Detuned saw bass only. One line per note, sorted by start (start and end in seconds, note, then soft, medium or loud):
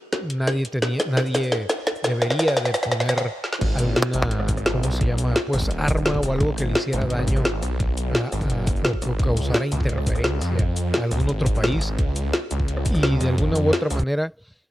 3.61 3.95 G#1 loud
4.14 4.30 G#1 loud
4.31 4.82 G#1 loud
4.83 5.34 B1 loud
5.53 5.69 G#1 loud
5.71 5.87 D#1 medium
5.88 6.39 D#1 loud
6.40 6.74 G#1 loud
6.93 7.09 G#1 loud
7.10 7.61 G#1 loud
7.63 8.13 B1 loud
8.32 8.48 G#1 loud
8.50 8.83 F#1 loud
9.02 9.18 G#1 loud
9.19 9.53 C#2 loud
9.72 9.88 C#2 medium
9.89 10.40 C#2 loud
10.42 10.92 F2 loud
11.11 11.27 C#2 loud
11.29 11.45 G#1 loud
11.46 11.97 G#1 loud
11.99 12.32 C#2 loud
12.51 12.67 C#2 loud
12.68 13.19 C#2 loud
13.21 13.72 F2 loud
13.90 14.04 C#2 loud